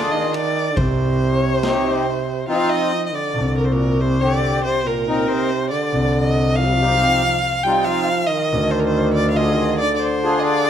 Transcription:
Already playing: trombone D3, accordion D4 F4 G#4, violin D5
0.11 trombone D#3, violin D#5
0.34 violin D5, ride
0.76 double bass C2, trombone C3, violin C5, kick, ride
1.37 violin C#5
1.54 violin C5
1.63 accordion C4 D#4 G4, snare, ride
1.72 violin C#5
1.88 violin C5
2.48 trombone F3, accordion C4 D#4 F4, violin F5
2.70 violin D#5
3.06 violin D#5
3.13 trombone D3, violin D5
3.34 double bass C2
3.58 violin A#4
3.65 violin C5
3.71 trombone A#2, violin A#4
4.00 trombone C3, violin C5
4.21 trombone D3, accordion C4 G4, violin D5
4.63 trombone C3, violin C5
4.86 trombone A#2, violin A#4
5.08 accordion C4 D#4 A#4
5.28 trombone C3, violin C5
5.71 trombone D3, violin D5
5.93 double bass C2
6.12 violin D5
6.23 violin D#5
6.56 trombone F3, violin F5
6.67 trombone G3
6.75 trombone F3
6.79 trombone G3, accordion C4 D#4 G4
6.90 trombone F3
6.98 trombone G3
7.06 trombone F3
7.64 trombone G3, accordion C4 D#4 F4, violin G5
7.85 trombone F3, violin F5
8.27 trombone D#3, violin D#5
8.52 double bass D2
8.71 violin C5
8.80 violin A#4
8.84 violin C5
9.14 violin D5
9.30 violin F5
9.36 accordion D3 F4 G#4, trombone D#3, violin D#5
9.45 trombone D3
9.53 trombone D#3
9.79 trombone D3, violin D5
9.96 violin C5 D5
10.23 accordion D4 F4 G#4
10.39 violin D5 D#5

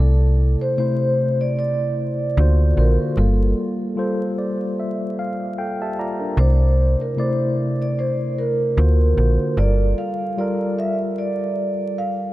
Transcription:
Already playing: fm bass C2, tine electric piano C3 A3
0.00 tine electric piano E4 D5, vibraphone A4
0.61 vibraphone C5
0.77 tine electric piano C3 A3 E4 C5, vibraphone C5
1.41 vibraphone D5
1.59 vibraphone D5
2.37 fm bass D2, tine electric piano D3 A#3 F4 F#4 C5
2.76 fm bass A#1, tine electric piano D3 A#3 F4 F#4 C5, vibraphone A#4
3.16 fm bass G1, tine electric piano G3 A#3 F4 A4, vibraphone A4
3.96 tine electric piano G3 F4 A4 C5
4.38 tine electric piano D5
4.80 tine electric piano E5
5.19 tine electric piano F5
5.58 tine electric piano A4 F5 G5
5.82 tine electric piano G4 E5 A5
5.99 tine electric piano F4 D5 A#5
6.20 tine electric piano D4 A#4
6.37 fm bass C2, tine electric piano C3 A3 E4 D5, vibraphone C5
7.01 vibraphone A#4
7.16 tine electric piano C3 A3 E4 D5, vibraphone C5
7.82 vibraphone D5
7.99 vibraphone C5
8.39 vibraphone A#4
8.77 fm bass D2, tine electric piano D3 A#3 F4 F#4 C5
9.17 fm bass A#1, tine electric piano D3 A#3 F4 F#4 C5
9.57 fm bass G1, tine electric piano G3 F4 A4 A#4, vibraphone D5
9.98 vibraphone F5
10.37 tine electric piano G3 F4 A4 A#4, vibraphone D5
10.79 vibraphone E5
11.18 vibraphone D5
11.98 vibraphone F5

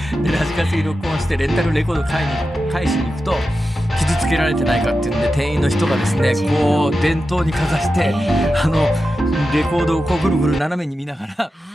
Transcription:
0.12 fingered electric bass D2, reed electric piano G#3 A#3 D4 F4, muted overdriven electric guitar stroke
0.27 fingered electric bass A#1, overdriven electric guitar A#2 F3 G#3 D4
0.58 fingered electric bass F2, muted overdriven electric guitar stroke
0.72 fingered electric bass G2, muted overdriven electric guitar stroke
1.03 fingered electric bass D#2, overdriven electric guitar A#2 F3 G#3 D4
1.18 fingered electric bass F1, muted overdriven electric guitar stroke
1.49 fingered electric bass A1, overdriven electric guitar F2 D#3 A3 C4, reed electric piano A3 C4 D#4 F4
1.63 fingered electric bass A1, muted overdriven electric guitar stroke
1.91 fingered electric bass C2, reed electric piano E5
1.95 reed electric piano F5, muted overdriven electric guitar stroke
2.09 fingered electric bass D2, overdriven electric guitar F2 D#3 A3 C4, reed electric piano G#5
2.26 reed electric piano F5
2.40 fingered electric bass D#2, reed electric piano C5, muted overdriven electric guitar stroke
2.54 fingered electric bass D2, reed electric piano A4, muted overdriven electric guitar stroke
2.85 fingered electric bass D#2, overdriven electric guitar F2 D#3 A3 C4, reed electric piano A3 C4 D#4 G4
3.00 fingered electric bass D2, muted overdriven electric guitar stroke
3.31 fingered electric bass C2, overdriven electric guitar F2 D#3 A3 C4
3.45 fingered electric bass A1, muted overdriven electric guitar stroke
3.76 fingered electric bass A1, muted overdriven electric guitar stroke
3.90 fingered electric bass F1, overdriven electric guitar F2 D#3 A3 C4, reed electric piano G5
4.08 reed electric piano F5
4.21 fingered electric bass C2, reed electric piano A3 C4 D#4 F4 G5, muted overdriven electric guitar stroke
4.36 fingered electric bass D2, reed electric piano F5, muted overdriven electric guitar stroke
4.54 reed electric piano D5
4.66 fingered electric bass A1, overdriven electric guitar F2 D#3 A3 C4, reed electric piano F5
4.81 fingered electric bass A#1, reed electric piano G#3 A#3 D4 F4 D5, muted overdriven electric guitar stroke
4.99 reed electric piano C5
5.12 fingered electric bass D2, overdriven electric guitar A#2 F3 G#3 D4, reed electric piano D5
5.27 fingered electric bass D2, reed electric piano C5, muted overdriven electric guitar stroke
5.45 reed electric piano B4
5.56 fingered electric bass F2, reed electric piano G#3 A#3 D4 F4 A#4, muted overdriven electric guitar stroke
5.71 fingered electric bass G2, overdriven electric guitar A#2 F3 G#3 D4, reed electric piano C5
5.90 reed electric piano B4
6.02 fingered electric bass G#2, reed electric piano A#4, muted overdriven electric guitar stroke
6.17 fingered electric bass G2, reed electric piano D4 A#4, muted overdriven electric guitar stroke
6.47 fingered electric bass G#2, overdriven electric guitar A#2 F3 G#3 D4
6.61 fingered electric bass G2, reed electric piano G#3 A#3 D4 F4, muted overdriven electric guitar stroke
6.92 fingered electric bass F2, overdriven electric guitar A#2 F3 G#3 D4
7.07 fingered electric bass D2, muted overdriven electric guitar stroke
7.38 fingered electric bass D2, muted overdriven electric guitar stroke
7.52 fingered electric bass A#1, overdriven electric guitar A#2 F3 G#3 D4, reed electric piano G5
7.69 reed electric piano F5
7.83 fingered electric bass F2, reed electric piano G5, muted overdriven electric guitar stroke
7.98 fingered electric bass G2, reed electric piano F5, muted overdriven electric guitar stroke
8.14 reed electric piano D5
8.28 fingered electric bass G1, overdriven electric guitar A#2 F3 G#3 D4, reed electric piano A3 C4 D#4 F4 F5
8.42 fingered electric bass F1, reed electric piano D5, muted overdriven electric guitar stroke
8.60 reed electric piano C5
8.73 fingered electric bass A1, overdriven electric guitar F2 D#3 A3 C4, reed electric piano D5
8.88 fingered electric bass A1, reed electric piano C5, muted overdriven electric guitar stroke
9.05 reed electric piano C5
9.18 fingered electric bass C2, reed electric piano A3 C4 D#4 F4 C5, muted overdriven electric guitar stroke
9.32 fingered electric bass D2, overdriven electric guitar F2 D#3 A3 C4, reed electric piano C5
9.50 reed electric piano C5
9.63 fingered electric bass D#2, reed electric piano C5, muted overdriven electric guitar stroke
9.78 fingered electric bass D2, reed electric piano A4 C5, muted overdriven electric guitar stroke
10.08 fingered electric bass D#2, overdriven electric guitar F2 D#3 A3 C4
10.23 fingered electric bass D2, reed electric piano A3 C4 D#4 F4, muted overdriven electric guitar stroke
10.53 fingered electric bass C2, overdriven electric guitar F2 D#3 A3 C4

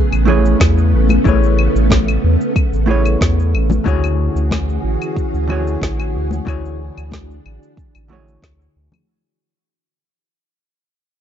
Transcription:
Already playing: string machine C#3 A3 B3 G#4, hollow-body jazz guitar A3 E4 G#4 B4 C#5
0.13 analog synth bass A1, cabasa, claves
0.25 hollow-body jazz guitar A3 E4 G#4 B4, high conga, low conga
0.29 hollow-body jazz guitar C#5
0.46 cabasa
0.60 analog synth bass E2, kick, snare, cabasa, claves
0.78 cabasa
0.94 analog synth bass A1
1.09 high conga, cabasa, claves
1.24 analog synth bass A1, hollow-body jazz guitar A3 E4 G#4 B4, kick, cabasa
1.29 hollow-body jazz guitar C#5
1.43 cabasa
1.59 claves
1.76 analog synth bass A1, cabasa
1.90 kick, snare, high conga, cabasa
2.08 cabasa, claves
2.24 analog synth bass E2
2.41 cabasa
2.56 kick, cabasa, claves
2.73 analog synth bass A1, cabasa
2.86 hollow-body jazz guitar A3 E4 G#4 B4, high conga
2.91 hollow-body jazz guitar C#5
3.06 cabasa, claves
3.21 analog synth bass E2, kick, snare, cabasa
3.40 cabasa
3.54 analog synth bass A1, claves
3.70 high conga, low conga, cabasa
3.84 analog synth bass D2, hollow-body jazz guitar D3 A3 E4 F#4 G#4 C#5, string machine E3 C#4 F#4 G#4, kick, cabasa
4.04 cabasa, claves
4.36 analog synth bass D2, cabasa
4.51 kick, snare, high conga, cabasa, claves
4.69 cabasa
4.84 analog synth bass A1
5.02 cabasa, claves
5.16 kick, cabasa
5.34 analog synth bass D2, cabasa
5.47 hollow-body jazz guitar D3 A3 E4 F#4 G#4, high conga, low conga, claves
5.52 hollow-body jazz guitar C#5
5.67 cabasa
5.82 analog synth bass A1, kick, snare, cabasa
6.00 cabasa, claves
6.15 analog synth bass D2
6.31 high conga, cabasa
6.45 analog synth bass D2, hollow-body jazz guitar D3 A3 E4 F#4 G#4, string machine D4, kick, cabasa, claves
6.49 hollow-body jazz guitar C#5
6.66 cabasa
6.98 analog synth bass D2, cabasa, claves
7.11 kick, snare, high conga, cabasa
7.31 cabasa
7.46 analog synth bass A1, claves
7.63 cabasa
7.77 kick, cabasa
7.95 analog synth bass A1, cabasa, claves
8.08 hollow-body jazz guitar D3 A3 E4 F#4 G#4, high conga, low conga
8.13 hollow-body jazz guitar C#5
8.28 cabasa
8.42 analog synth bass D2, kick, snare, cabasa, claves
8.61 cabasa
8.76 analog synth bass D2
8.92 high conga, low conga, cabasa, claves

